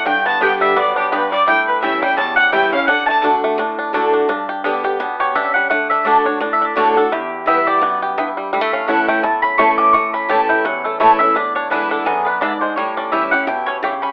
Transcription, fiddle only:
X:1
M:4/4
L:1/8
Q:"Swing" 1/4=170
K:Amix
V:1 name="Fiddle"
g a g e d G B d | g B e g a f g =f | f a z6 | z8 |
z8 | z8 | z8 | z8 |
z8 | z8 |]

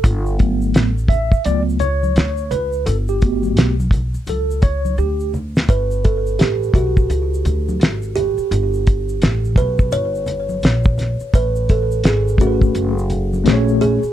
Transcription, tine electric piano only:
X:1
M:4/4
L:1/16
Q:"Swing 16ths" 1/4=85
K:Glyd
V:1 name="Tine electric piano"
A2 z4 e2 d2 c4 B2 | A G4 z3 A2 c2 G2 z2 | z16 | z16 |
z6 [A,C^G_B=B]2 z4 [A,CG=c^c]2 z2 |]
V:2 name="Tine electric piano"
z2 [F,A,B,]2 z4 [F,A,B,]2 z6 | z2 [A,B,F]2 z12 | z16 | z16 |
z16 |]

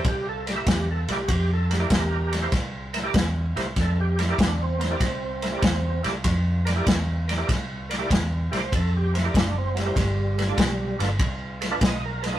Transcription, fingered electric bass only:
X:1
M:4/4
L:1/8
Q:"Swing" 1/4=97
K:Cmix
V:1 name="Fingered electric bass" clef=bass
C,,2 E,, z F,,2 E,,2 | C,,2 E,, z F,,2 E,,2 | C,,2 E,, C,, F,,2 E,,2 | C,,2 E,, C,, F,,2 ^F,,,2 |
G,,,2 =B,,, G,,, C,,2 B,,,2 |]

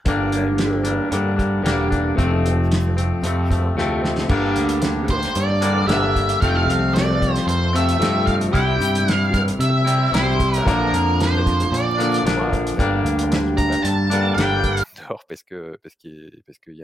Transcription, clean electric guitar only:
X:1
M:4/4
L:1/8
Q:1/4=113
K:Gdor
V:1 name="Clean electric guitar" clef=bass
[G,,D,G,B,D]3 [G,B,D] [D,G,B,D] [G,B,D] [G,,D,G,B,D] [G,B,D] | [F,,C,F,A,C]3 [F,A,C] [C,F,A,C] [F,A,C] [F,,C,F,A,C] [F,A,C] | [G,,D,G,B,D]4- [G,,D,G,B,D] [G,,D,G,B,D] [G,,D,G,B,D]2 | [F,,C,F,A,C]4- [F,,C,F,A,C] [F,,C,F,A,C] [F,,C,F,A,C]2 |
[C,G,CE]4- [C,G,CE] [C,G,CE] [C,G,CE]2 | [B,,D,F,B,D]4- [B,,D,F,B,D] [B,,D,F,B,D] [B,,D,F,B,D]2 | [G,,D,G,B,D]4- [G,,D,G,B,D] [G,,D,G,B,D] [G,,D,G,B,D]2 |]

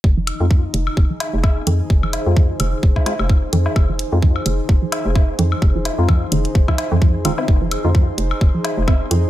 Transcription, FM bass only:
X:1
M:4/4
L:1/16
Q:"Swing 16ths" 1/4=129
K:Fm
V:1 name="FM bass" clef=bass
F,,,2 z F,,2 z F,,, z F,,, z2 F,,,2 z F,, z | F,,,2 z F,,2 z F,,, z F,,, z2 F,,,2 z F,, z | F,,,2 z F,,2 z F,,, z F,,, z2 F,,,2 z F,, z | F,,,2 z F,,2 z F,,, z F,,, z2 F,,3 E,,, z |
F,,,2 z F,,2 z F,,, z F,,, z2 F,,,2 z F,, z |]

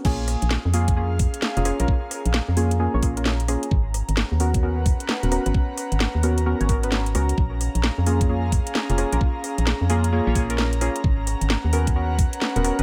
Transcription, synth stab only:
X:1
M:4/4
L:1/16
Q:"Swing 16ths" 1/4=131
K:A#phr
V:1 name="Synth stab"
[A,CEG]6 [A,CEG]2 [A,CEG] z4 [A,CEG] [A,CEG] [A,CEA] | z6 [A,CEG] z [A,CEG] [A,CEc] [A,CEG] [A,CEA]2 z [A,CEG]2 | z6 [B,CFA]2 [B,CFA] z4 [B,CFA] [B,CFA] [B,CFB] | z6 [B,CFA] z [B,CFA] [B,CFc] [B,CFA] [B,CFB]2 z [B,CFA]2 |
z6 [A,CEG]2 [A,CEG] z4 [A,CEG] [A,CEG] [A,CEA] | z6 [A,CEG] z [A,CEG] [A,CEc] [A,CEG] [A,CEA]2 z [A,CEG]2 | z6 [B,CFA]2 [B,CFA] z4 [B,CFA] [B,CFA] [B,CFB] |]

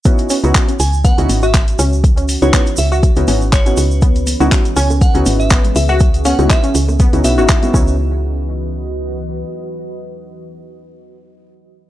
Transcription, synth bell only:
X:1
M:4/4
L:1/16
Q:"Swing 16ths" 1/4=121
K:C#m
V:1 name="Synth bell"
z6 g z f z2 e z4 | z3 c c z e e z4 c4- | c2 z4 g z f z2 e z2 e e | z2 f z e z4 z e4 z2 |
z16 | z16 |]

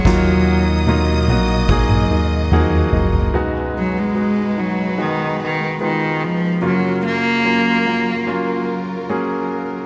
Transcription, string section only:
X:1
M:4/4
L:1/8
Q:1/4=73
K:Cblyd
V:1 name="String section"
[G,ee']8 | [^G,^D=B]8 | [G,FB]8 |]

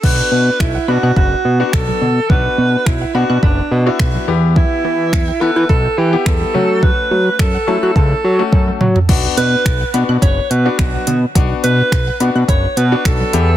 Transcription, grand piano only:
X:1
M:4/4
L:1/16
Q:1/4=106
K:Bm
V:1 name="Grand piano"
[B,DF]4 z2 [B,DF]3 z2 [B,DF]3 z2 | [B,DF]4 z2 [B,DF]3 z2 [B,DE]3 [B,EG]2- | [B,EG]4 z2 [B,EA]3 z2 [B,EG]3 [A,CF]2- | [A,CF]4 z2 [A,CE]3 z2 [A,CF]3 z2 |
[B,DF]4 z2 [B,DF]3 z2 [B,DF]3 z2 | [B,DF]4 z2 [B,DF]3 z2 [B,DF]3 [B,EG]2 |]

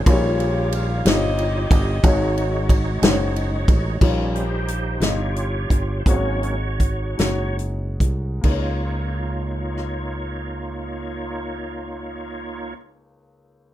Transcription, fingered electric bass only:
X:1
M:6/8
L:1/8
Q:3/8=56
K:Db
V:1 name="Fingered electric bass" clef=bass
B,,,3 =G,,,2 G,,, | A,,,3 G,,,2 =A,,, | B,,,3 =G,,,2 G,,, | A,,,3 G,,,2 C,, |
D,,6- | D,,6 |]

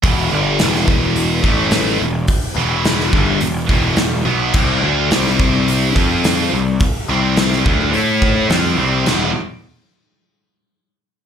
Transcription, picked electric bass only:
X:1
M:4/4
L:1/8
Q:1/4=106
K:Ephr
V:1 name="Picked electric bass" clef=bass
E,,, G,,, E,,,3 A,,,2 E,,, | z E,,,2 G,,, E,,, E,,, E,,, B,,, | C,, D,, C,,3 F,,2 C,, | z C,,2 D,, A,,2 F,, C,, |
E,,, z6 z |]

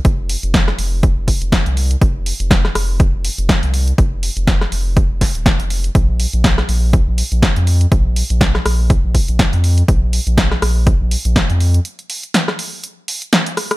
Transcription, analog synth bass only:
X:1
M:4/4
L:1/16
Q:"Swing 16ths" 1/4=122
K:Bbmix
V:1 name="Analog synth bass" clef=bass
F,,,2 z F,,,2 z F,,,2 z F,,, z F,,, z C,,2 z | F,,,2 z F,,,2 z F,,,2 z F,,, z F,,, z C,,2 z | F,,,2 z F,,,2 z F,,,2 z F,,, z E,,, z F,,,2 z | B,,,2 z B,,,2 z B,,,2 z B,,, z B,,, z F,,2 z |
B,,,2 z B,,,2 z B,,,2 z B,,, z B,,, z F,,2 z | B,,,2 z B,,,2 z B,,,2 z B,,, z B,,, z F,,2 z | z16 |]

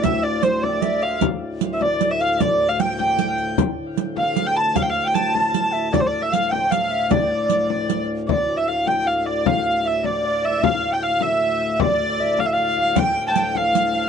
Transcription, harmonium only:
X:1
M:6/8
L:1/8
Q:3/8=102
K:Dm
V:1 name="Harmonium" clef=bass
[D,,A,,]6- | [D,,A,,]6- | [D,,A,,]6 | [D,,A,,]6- |
[D,,A,,]6- | [D,,A,,]6- | [D,,A,,]6 | [D,,A,,]6- |
[D,,A,,]6- | [D,,A,,]6- | [D,,A,,]6 | [D,,A,,]6 |]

